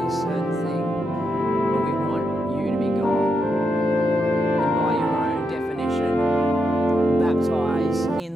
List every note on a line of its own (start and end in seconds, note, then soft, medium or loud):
0.00 0.21 F1 soft
0.00 0.27 E3 soft
0.00 0.24 F3 soft
0.00 2.59 C4 soft
0.00 0.29 A4 medium
0.25 1.04 A1 soft
0.25 1.03 D3 soft
0.25 1.03 F3 soft
0.25 0.65 G4 medium
0.66 1.03 F4 soft
1.02 3.42 G1 soft
1.02 1.85 C3 soft
1.02 1.43 G3 soft
1.02 2.60 E4 medium
1.42 1.83 A3 soft
1.82 2.26 E3 soft
1.82 2.64 G3 soft
2.24 3.42 G3 soft
2.62 3.40 A#3 soft
2.62 3.05 C4 soft
3.03 4.21 D4 soft
3.03 3.40 A#4 medium
3.41 5.45 A1 medium
3.41 4.19 F3 soft
3.41 4.18 A3 soft
3.41 4.60 C5 medium
4.19 5.00 F3 medium
4.19 4.60 A3 medium
4.19 5.00 D4 soft
4.59 4.98 A#3 medium
4.59 4.99 A#4 medium
4.97 5.50 E3 soft
4.97 5.49 C4 soft
4.97 5.49 C4 medium
4.97 5.35 A4 medium
5.36 5.75 G4 medium
5.76 8.06 F2 medium
5.76 7.35 D3 medium
5.76 8.05 A3 medium
5.76 6.13 C4 medium
5.76 7.29 F4 medium
6.16 6.53 D4 medium
6.53 6.96 D4 medium
6.95 7.32 C4 soft
7.32 7.73 C3 medium
7.32 8.10 C4 medium
7.71 8.11 E3 medium
8.09 8.20 F2 medium
8.09 8.20 F3 medium
8.09 8.20 A3 medium
8.09 8.20 D4 medium
8.09 8.20 A4 medium